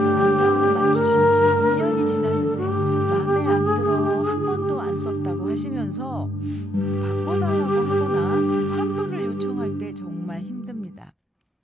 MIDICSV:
0, 0, Header, 1, 4, 480
1, 0, Start_track
1, 0, Key_signature, -2, "minor"
1, 0, Tempo, 500000
1, 10536, End_track
2, 0, Start_track
2, 0, Title_t, "Xiao"
2, 0, Program_c, 0, 77
2, 0, Note_on_c, 0, 67, 86
2, 912, Note_on_c, 0, 70, 95
2, 927, Note_off_c, 0, 67, 0
2, 1730, Note_on_c, 0, 69, 74
2, 1745, Note_off_c, 0, 70, 0
2, 2466, Note_off_c, 0, 69, 0
2, 2473, Note_on_c, 0, 67, 70
2, 3481, Note_off_c, 0, 67, 0
2, 3481, Note_on_c, 0, 68, 70
2, 3750, Note_off_c, 0, 68, 0
2, 3750, Note_on_c, 0, 67, 70
2, 4048, Note_off_c, 0, 67, 0
2, 4048, Note_on_c, 0, 68, 70
2, 4317, Note_off_c, 0, 68, 0
2, 4317, Note_on_c, 0, 67, 70
2, 5315, Note_off_c, 0, 67, 0
2, 6479, Note_on_c, 0, 67, 59
2, 9380, Note_off_c, 0, 67, 0
2, 10536, End_track
3, 0, Start_track
3, 0, Title_t, "Singing bowl"
3, 0, Program_c, 1, 14
3, 0, Note_on_c, 1, 57, 58
3, 6471, Note_on_c, 1, 55, 49
3, 6870, Note_off_c, 1, 57, 0
3, 9371, Note_off_c, 1, 55, 0
3, 10536, End_track
4, 0, Start_track
4, 0, Title_t, "Ambient pad"
4, 0, Program_c, 2, 92
4, 0, Note_on_c, 2, 43, 65
4, 0, Note_on_c, 2, 50, 76
4, 6469, Note_off_c, 2, 43, 0
4, 6475, Note_off_c, 2, 50, 0
4, 6481, Note_on_c, 2, 43, 75
4, 6486, Note_on_c, 2, 50, 72
4, 9381, Note_off_c, 2, 43, 0
4, 9386, Note_off_c, 2, 50, 0
4, 10536, End_track
0, 0, End_of_file